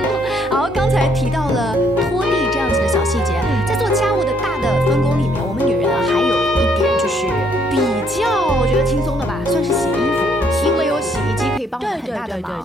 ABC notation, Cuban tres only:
X:1
M:4/4
L:1/8
Q:1/4=124
K:Bbm
V:1 name="Cuban tres"
C2 G C2 E2 D | z A2 D2 G2 G | C2 G C2 E2 D- | D A2 D2 G2 G |
C2 G C2 E2 D- | D A2 D2 G2 G |]